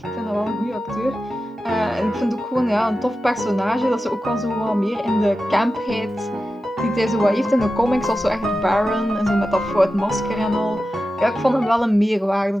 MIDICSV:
0, 0, Header, 1, 2, 480
1, 0, Start_track
1, 0, Key_signature, 6, "major"
1, 0, Tempo, 419287
1, 42, Time_signature, 4, 2, 24, 8
1, 7727, Key_signature, -5, "major"
1, 13402, End_track
2, 0, Start_track
2, 0, Title_t, "Upright piano"
2, 0, Program_c, 0, 0
2, 41, Note_on_c, 0, 42, 78
2, 56, Note_on_c, 0, 82, 85
2, 67, Note_on_c, 0, 70, 71
2, 272, Control_c, 0, 64, 127
2, 354, Note_off_c, 0, 70, 0
2, 370, Note_off_c, 0, 82, 0
2, 392, Note_on_c, 0, 80, 74
2, 398, Note_on_c, 0, 68, 61
2, 451, Note_off_c, 0, 42, 0
2, 521, Note_on_c, 0, 49, 43
2, 529, Note_on_c, 0, 61, 42
2, 531, Note_off_c, 0, 68, 0
2, 531, Note_on_c, 0, 82, 87
2, 532, Note_on_c, 0, 58, 41
2, 538, Note_off_c, 0, 80, 0
2, 540, Control_c, 0, 64, 0
2, 543, Note_on_c, 0, 70, 63
2, 786, Note_off_c, 0, 49, 0
2, 793, Note_off_c, 0, 61, 0
2, 794, Note_off_c, 0, 58, 0
2, 805, Note_off_c, 0, 70, 0
2, 812, Note_off_c, 0, 82, 0
2, 830, Note_on_c, 0, 82, 71
2, 842, Note_on_c, 0, 70, 55
2, 1000, Note_on_c, 0, 37, 65
2, 1006, Note_off_c, 0, 70, 0
2, 1012, Note_off_c, 0, 82, 0
2, 1022, Note_on_c, 0, 85, 91
2, 1024, Note_on_c, 0, 73, 67
2, 1286, Note_off_c, 0, 73, 0
2, 1299, Note_on_c, 0, 80, 74
2, 1306, Note_off_c, 0, 85, 0
2, 1310, Note_on_c, 0, 68, 62
2, 1411, Note_off_c, 0, 37, 0
2, 1480, Note_off_c, 0, 68, 0
2, 1487, Note_off_c, 0, 80, 0
2, 1490, Note_on_c, 0, 58, 43
2, 1491, Note_on_c, 0, 49, 39
2, 1492, Note_on_c, 0, 61, 46
2, 1493, Note_on_c, 0, 82, 73
2, 1508, Note_on_c, 0, 70, 48
2, 1754, Note_off_c, 0, 49, 0
2, 1754, Note_off_c, 0, 58, 0
2, 1755, Note_off_c, 0, 61, 0
2, 1796, Note_off_c, 0, 70, 0
2, 1808, Note_on_c, 0, 80, 78
2, 1810, Note_off_c, 0, 82, 0
2, 1828, Note_on_c, 0, 68, 57
2, 1924, Note_on_c, 0, 41, 81
2, 1931, Note_on_c, 0, 82, 93
2, 1958, Note_on_c, 0, 70, 71
2, 1967, Note_off_c, 0, 68, 0
2, 1968, Note_off_c, 0, 80, 0
2, 2209, Control_c, 0, 64, 127
2, 2260, Note_off_c, 0, 70, 0
2, 2269, Note_off_c, 0, 82, 0
2, 2290, Note_on_c, 0, 83, 79
2, 2306, Note_on_c, 0, 71, 68
2, 2351, Note_off_c, 0, 41, 0
2, 2441, Note_on_c, 0, 56, 36
2, 2447, Note_off_c, 0, 71, 0
2, 2448, Note_on_c, 0, 59, 41
2, 2449, Note_off_c, 0, 83, 0
2, 2454, Note_on_c, 0, 80, 89
2, 2456, Control_c, 0, 64, 0
2, 2459, Note_on_c, 0, 61, 42
2, 2469, Note_on_c, 0, 68, 65
2, 2707, Note_off_c, 0, 56, 0
2, 2713, Note_off_c, 0, 59, 0
2, 2720, Note_off_c, 0, 61, 0
2, 2727, Note_on_c, 0, 82, 79
2, 2730, Note_off_c, 0, 68, 0
2, 2736, Note_on_c, 0, 70, 60
2, 2742, Note_off_c, 0, 80, 0
2, 2922, Note_on_c, 0, 42, 72
2, 3128, Control_c, 0, 64, 127
2, 3184, Note_off_c, 0, 70, 0
2, 3210, Note_on_c, 0, 78, 80
2, 3213, Note_off_c, 0, 82, 0
2, 3220, Note_on_c, 0, 66, 59
2, 3333, Note_off_c, 0, 42, 0
2, 3394, Note_on_c, 0, 58, 44
2, 3395, Note_on_c, 0, 61, 48
2, 3421, Control_c, 0, 64, 0
2, 3662, Note_off_c, 0, 58, 0
2, 3663, Note_off_c, 0, 61, 0
2, 3694, Note_off_c, 0, 66, 0
2, 3724, Note_off_c, 0, 78, 0
2, 3727, Note_on_c, 0, 82, 68
2, 3740, Note_on_c, 0, 70, 57
2, 3866, Note_on_c, 0, 44, 76
2, 3879, Note_on_c, 0, 83, 92
2, 3884, Note_off_c, 0, 70, 0
2, 3888, Note_off_c, 0, 82, 0
2, 3893, Note_on_c, 0, 71, 72
2, 4082, Control_c, 0, 64, 127
2, 4189, Note_off_c, 0, 71, 0
2, 4204, Note_off_c, 0, 83, 0
2, 4214, Note_on_c, 0, 82, 76
2, 4219, Note_on_c, 0, 70, 65
2, 4284, Note_off_c, 0, 44, 0
2, 4359, Note_on_c, 0, 56, 43
2, 4363, Note_off_c, 0, 70, 0
2, 4366, Note_on_c, 0, 63, 50
2, 4368, Note_on_c, 0, 83, 94
2, 4372, Note_off_c, 0, 82, 0
2, 4373, Note_on_c, 0, 59, 39
2, 4385, Control_c, 0, 64, 0
2, 4385, Note_on_c, 0, 71, 72
2, 4626, Note_off_c, 0, 56, 0
2, 4631, Note_off_c, 0, 63, 0
2, 4636, Note_off_c, 0, 59, 0
2, 4638, Note_off_c, 0, 83, 0
2, 4644, Note_off_c, 0, 71, 0
2, 4655, Note_on_c, 0, 83, 83
2, 4661, Note_on_c, 0, 71, 63
2, 4836, Note_off_c, 0, 71, 0
2, 4846, Note_off_c, 0, 83, 0
2, 4856, Note_on_c, 0, 39, 66
2, 4862, Note_on_c, 0, 87, 94
2, 4884, Note_on_c, 0, 75, 76
2, 5138, Note_off_c, 0, 75, 0
2, 5146, Note_off_c, 0, 87, 0
2, 5156, Note_on_c, 0, 82, 79
2, 5166, Note_on_c, 0, 70, 67
2, 5261, Note_off_c, 0, 39, 0
2, 5325, Note_on_c, 0, 56, 43
2, 5330, Note_off_c, 0, 70, 0
2, 5333, Note_on_c, 0, 59, 42
2, 5337, Note_off_c, 0, 82, 0
2, 5341, Note_on_c, 0, 83, 76
2, 5345, Note_on_c, 0, 63, 48
2, 5348, Note_on_c, 0, 71, 59
2, 5590, Note_off_c, 0, 56, 0
2, 5596, Note_off_c, 0, 59, 0
2, 5604, Note_off_c, 0, 63, 0
2, 5637, Note_off_c, 0, 71, 0
2, 5655, Note_off_c, 0, 83, 0
2, 5664, Note_on_c, 0, 80, 84
2, 5676, Note_on_c, 0, 68, 65
2, 5810, Note_on_c, 0, 82, 104
2, 5811, Note_on_c, 0, 43, 80
2, 5812, Note_off_c, 0, 68, 0
2, 5817, Note_off_c, 0, 80, 0
2, 5822, Note_on_c, 0, 70, 77
2, 6033, Control_c, 0, 64, 127
2, 6114, Note_off_c, 0, 70, 0
2, 6129, Note_off_c, 0, 82, 0
2, 6171, Note_on_c, 0, 85, 96
2, 6180, Note_on_c, 0, 73, 69
2, 6218, Note_off_c, 0, 43, 0
2, 6299, Control_c, 0, 64, 0
2, 6302, Note_on_c, 0, 58, 43
2, 6304, Note_on_c, 0, 61, 42
2, 6305, Note_off_c, 0, 73, 0
2, 6307, Note_on_c, 0, 63, 46
2, 6310, Note_off_c, 0, 85, 0
2, 6318, Note_on_c, 0, 70, 68
2, 6319, Note_on_c, 0, 82, 89
2, 6562, Note_off_c, 0, 58, 0
2, 6563, Note_off_c, 0, 61, 0
2, 6565, Note_off_c, 0, 63, 0
2, 6575, Note_off_c, 0, 70, 0
2, 6577, Note_on_c, 0, 83, 88
2, 6595, Note_off_c, 0, 82, 0
2, 6607, Note_on_c, 0, 71, 65
2, 6751, Note_on_c, 0, 44, 84
2, 6996, Control_c, 0, 64, 127
2, 7040, Note_off_c, 0, 71, 0
2, 7058, Note_off_c, 0, 83, 0
2, 7068, Note_on_c, 0, 80, 82
2, 7089, Note_on_c, 0, 68, 68
2, 7166, Note_off_c, 0, 44, 0
2, 7237, Note_on_c, 0, 59, 45
2, 7242, Note_on_c, 0, 54, 45
2, 7252, Note_on_c, 0, 63, 58
2, 7257, Control_c, 0, 64, 0
2, 7503, Note_off_c, 0, 59, 0
2, 7507, Note_off_c, 0, 54, 0
2, 7515, Note_off_c, 0, 63, 0
2, 7548, Note_off_c, 0, 68, 0
2, 7572, Note_off_c, 0, 80, 0
2, 7598, Note_on_c, 0, 83, 89
2, 7610, Note_on_c, 0, 71, 60
2, 7739, Note_off_c, 0, 71, 0
2, 7742, Note_off_c, 0, 83, 0
2, 7751, Note_on_c, 0, 39, 89
2, 7763, Note_on_c, 0, 84, 98
2, 7778, Note_on_c, 0, 72, 79
2, 7937, Control_c, 0, 64, 127
2, 8052, Note_off_c, 0, 72, 0
2, 8065, Note_off_c, 0, 84, 0
2, 8091, Note_on_c, 0, 82, 100
2, 8097, Note_on_c, 0, 70, 72
2, 8148, Note_off_c, 0, 39, 0
2, 8215, Control_c, 0, 64, 0
2, 8222, Note_off_c, 0, 70, 0
2, 8228, Note_off_c, 0, 82, 0
2, 8230, Note_on_c, 0, 54, 56
2, 8238, Note_on_c, 0, 56, 56
2, 8241, Note_on_c, 0, 84, 99
2, 8250, Note_on_c, 0, 63, 55
2, 8264, Note_on_c, 0, 72, 80
2, 8487, Note_off_c, 0, 54, 0
2, 8493, Note_off_c, 0, 56, 0
2, 8501, Note_off_c, 0, 63, 0
2, 8508, Note_off_c, 0, 72, 0
2, 8512, Note_off_c, 0, 84, 0
2, 8529, Note_on_c, 0, 84, 85
2, 8536, Note_on_c, 0, 72, 67
2, 8683, Note_on_c, 0, 37, 81
2, 8693, Note_off_c, 0, 72, 0
2, 8702, Note_off_c, 0, 84, 0
2, 8710, Note_on_c, 0, 73, 90
2, 8710, Note_on_c, 0, 85, 105
2, 8920, Control_c, 0, 64, 127
2, 8969, Note_off_c, 0, 73, 0
2, 8989, Note_off_c, 0, 85, 0
2, 8996, Note_on_c, 0, 80, 93
2, 9007, Note_on_c, 0, 68, 70
2, 9092, Note_off_c, 0, 37, 0
2, 9168, Note_off_c, 0, 68, 0
2, 9175, Note_off_c, 0, 80, 0
2, 9177, Control_c, 0, 64, 0
2, 9183, Note_on_c, 0, 56, 47
2, 9190, Note_on_c, 0, 65, 55
2, 9191, Note_on_c, 0, 53, 50
2, 9200, Note_on_c, 0, 84, 108
2, 9209, Note_on_c, 0, 72, 76
2, 9442, Note_off_c, 0, 56, 0
2, 9447, Note_off_c, 0, 65, 0
2, 9448, Note_off_c, 0, 53, 0
2, 9486, Note_off_c, 0, 72, 0
2, 9502, Note_off_c, 0, 84, 0
2, 9511, Note_on_c, 0, 85, 79
2, 9527, Note_on_c, 0, 73, 61
2, 9649, Note_on_c, 0, 44, 93
2, 9656, Note_off_c, 0, 73, 0
2, 9658, Note_off_c, 0, 85, 0
2, 9663, Note_on_c, 0, 87, 117
2, 9671, Note_on_c, 0, 75, 90
2, 9877, Control_c, 0, 64, 127
2, 9956, Note_off_c, 0, 75, 0
2, 9973, Note_off_c, 0, 87, 0
2, 9980, Note_on_c, 0, 85, 97
2, 9994, Note_on_c, 0, 73, 70
2, 10054, Note_off_c, 0, 44, 0
2, 10128, Note_on_c, 0, 54, 50
2, 10129, Note_off_c, 0, 73, 0
2, 10132, Note_off_c, 0, 85, 0
2, 10136, Control_c, 0, 64, 0
2, 10139, Note_on_c, 0, 58, 58
2, 10145, Note_on_c, 0, 60, 53
2, 10149, Note_on_c, 0, 75, 82
2, 10150, Note_on_c, 0, 87, 105
2, 10391, Note_off_c, 0, 54, 0
2, 10397, Note_off_c, 0, 87, 0
2, 10399, Note_off_c, 0, 58, 0
2, 10403, Note_off_c, 0, 60, 0
2, 10408, Note_off_c, 0, 75, 0
2, 10415, Note_on_c, 0, 87, 87
2, 10432, Note_on_c, 0, 75, 67
2, 10599, Note_off_c, 0, 75, 0
2, 10600, Note_on_c, 0, 37, 81
2, 10603, Note_off_c, 0, 87, 0
2, 10606, Note_on_c, 0, 89, 112
2, 10631, Note_on_c, 0, 77, 92
2, 10810, Control_c, 0, 64, 127
2, 10888, Note_off_c, 0, 77, 0
2, 10895, Note_off_c, 0, 89, 0
2, 10915, Note_on_c, 0, 84, 101
2, 10929, Note_on_c, 0, 72, 77
2, 11009, Note_off_c, 0, 37, 0
2, 11073, Note_on_c, 0, 53, 48
2, 11079, Note_on_c, 0, 56, 49
2, 11086, Note_on_c, 0, 85, 83
2, 11088, Note_off_c, 0, 72, 0
2, 11089, Note_on_c, 0, 61, 54
2, 11093, Note_off_c, 0, 84, 0
2, 11093, Control_c, 0, 64, 0
2, 11101, Note_on_c, 0, 73, 64
2, 11340, Note_off_c, 0, 53, 0
2, 11344, Note_off_c, 0, 56, 0
2, 11351, Note_off_c, 0, 61, 0
2, 11390, Note_off_c, 0, 73, 0
2, 11404, Note_off_c, 0, 85, 0
2, 11430, Note_on_c, 0, 80, 89
2, 11433, Note_on_c, 0, 68, 68
2, 11555, Note_on_c, 0, 83, 113
2, 11558, Note_on_c, 0, 37, 89
2, 11568, Note_off_c, 0, 68, 0
2, 11573, Note_on_c, 0, 71, 83
2, 11576, Note_off_c, 0, 80, 0
2, 11802, Control_c, 0, 64, 127
2, 11865, Note_off_c, 0, 71, 0
2, 11878, Note_off_c, 0, 83, 0
2, 11903, Note_on_c, 0, 82, 93
2, 11913, Note_on_c, 0, 70, 73
2, 11967, Note_off_c, 0, 37, 0
2, 12037, Note_on_c, 0, 53, 45
2, 12047, Note_off_c, 0, 70, 0
2, 12047, Note_on_c, 0, 61, 58
2, 12048, Note_on_c, 0, 83, 105
2, 12049, Note_on_c, 0, 56, 48
2, 12051, Control_c, 0, 64, 0
2, 12052, Note_off_c, 0, 82, 0
2, 12068, Note_on_c, 0, 71, 78
2, 12302, Note_off_c, 0, 53, 0
2, 12310, Note_off_c, 0, 56, 0
2, 12310, Note_off_c, 0, 61, 0
2, 12314, Note_off_c, 0, 83, 0
2, 12326, Note_off_c, 0, 71, 0
2, 12331, Note_on_c, 0, 83, 87
2, 12354, Note_on_c, 0, 71, 72
2, 12516, Note_on_c, 0, 42, 79
2, 12520, Note_off_c, 0, 71, 0
2, 12521, Note_off_c, 0, 83, 0
2, 12521, Note_on_c, 0, 85, 112
2, 12545, Note_on_c, 0, 73, 74
2, 12749, Control_c, 0, 64, 127
2, 12802, Note_on_c, 0, 82, 92
2, 12805, Note_off_c, 0, 73, 0
2, 12812, Note_off_c, 0, 85, 0
2, 12829, Note_on_c, 0, 70, 72
2, 12926, Note_off_c, 0, 42, 0
2, 12990, Note_on_c, 0, 51, 47
2, 12996, Note_off_c, 0, 82, 0
2, 12997, Note_off_c, 0, 70, 0
2, 12999, Note_on_c, 0, 80, 94
2, 13001, Note_on_c, 0, 58, 52
2, 13003, Note_on_c, 0, 61, 51
2, 13016, Note_on_c, 0, 68, 66
2, 13018, Control_c, 0, 64, 0
2, 13257, Note_off_c, 0, 51, 0
2, 13265, Note_off_c, 0, 58, 0
2, 13266, Note_off_c, 0, 61, 0
2, 13280, Note_off_c, 0, 68, 0
2, 13291, Note_off_c, 0, 80, 0
2, 13304, Note_on_c, 0, 78, 83
2, 13329, Note_on_c, 0, 66, 59
2, 13402, Note_off_c, 0, 66, 0
2, 13402, Note_off_c, 0, 78, 0
2, 13402, End_track
0, 0, End_of_file